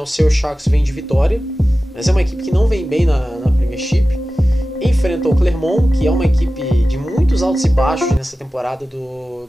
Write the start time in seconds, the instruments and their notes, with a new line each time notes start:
0.20 synth texture C4 C5, kick
0.34 claves
0.43 closed hi-hat
0.57 claves
0.66 kick
0.80 claves
0.90 closed hi-hat
1.03 claves
1.13 kick
1.27 claves
1.36 closed hi-hat
1.50 claves
1.59 kick
1.73 claves
1.83 closed hi-hat
1.96 claves
2.06 kick
2.20 claves
2.29 closed hi-hat
2.43 claves
2.53 kick
2.66 claves
2.76 closed hi-hat
2.89 claves
2.99 kick
3.13 claves
3.22 closed hi-hat
3.36 claves
3.46 kick
3.59 claves
3.69 closed hi-hat
3.82 claves
3.92 kick
4.06 claves
4.15 closed hi-hat
4.29 claves
4.39 kick
4.52 claves
4.62 closed hi-hat
4.75 claves
4.85 kick
4.99 claves
5.08 closed hi-hat
5.22 claves
5.32 kick
5.45 claves
5.55 closed hi-hat
5.68 claves
5.78 kick
5.92 claves
6.01 kick, closed hi-hat
6.15 claves
6.25 kick
6.38 claves
6.48 closed hi-hat
6.62 claves
6.71 kick
6.85 claves
6.94 closed hi-hat
7.08 claves
7.18 kick
7.31 claves
7.41 closed hi-hat
7.55 claves
7.64 synth texture G4, kick, shaker
7.78 synth pluck C5, claves, shaker
7.87 closed hi-hat, shaker
8.01 synth pluck F4, claves, shaker
8.10 kick, shaker